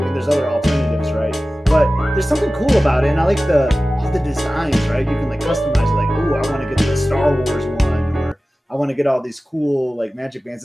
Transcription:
Already playing: F#2 D#4 G#4 A4 C#5
0.02 B4
0.30 D#4 G#4 A4 C#5, closed hi-hat
0.34 D5
0.63 D#2 D#4 G#4 A4 C#5 D#5, snare, closed hi-hat
0.99 D#4 G#4 A4 C#5
1.31 D#4 G#4 A4 C#5, closed hi-hat
1.65 B1 D#4 G#4 A4 C#5, kick, snare, closed hi-hat
1.71 B4
1.98 D#4 G#4 A4 C#5
2.04 G5
2.32 D#4 G#4 A4 C#5, closed hi-hat
2.38 D5
2.68 C#2 D#4 G#4 A4 C#5, snare, closed hi-hat
2.72 G5
3.01 D#4 G#4 A4 C#5
3.06 A5
3.35 D#4 G#4 A4 C#5, closed hi-hat
3.39 F#5
3.68 B1 D#4 G#4 A4 B4, kick, closed hi-hat
4.02 D#4 G#4 A4 C#5
4.36 D#4 G#4 A4 C#5, closed hi-hat
4.72 A1 D#4 G#4 A4 C#5, snare, closed hi-hat
5.07 D#4 G#4 A4 C#5
5.39 D#4 G#4 A4 C#5, closed hi-hat
5.45 D5
5.75 G#1 D#4 G#4 A4 D#5, kick, closed hi-hat
5.79 B4
6.09 D#4 G#4 A4 C#5
6.15 G4
6.41 D#4 G#4 A4 C#5, closed hi-hat
6.48 A4
6.76 F#1 D#4 G#4 A4 C#5, closed hi-hat
6.80 G4, snare
7.12 D#4 G#4 A4 C#5
7.16 F#4
7.46 D#4 G#4 A4 C#5, closed hi-hat
7.80 E1 D4 F#4 G#4 C#5, kick, closed hi-hat
8.14 D4 F#4 G#4 C#5

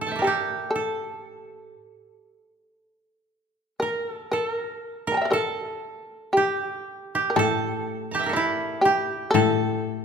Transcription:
Already playing: A2 G4 A4
0.01 A4
0.06 G5 A5
0.11 E5
0.16 A#4 D5
0.22 G4 A4
0.27 G4
0.70 A4
0.75 A4
3.80 A#4
4.10 A4
4.32 A4 A#4
4.50 A#4
5.07 A#4
5.12 A5 A#5
5.17 G5
5.22 D5 E5
5.30 A4 A#4
6.33 G4
6.37 G4
6.95 E4
7.15 G4
7.30 A#4
7.36 A2 A4
8.11 G4 A5 A#5
8.19 E5 G5
8.24 A#4 D5
8.29 A4
8.33 E4 G4
8.81 G4
9.31 A2 A4
9.35 A4

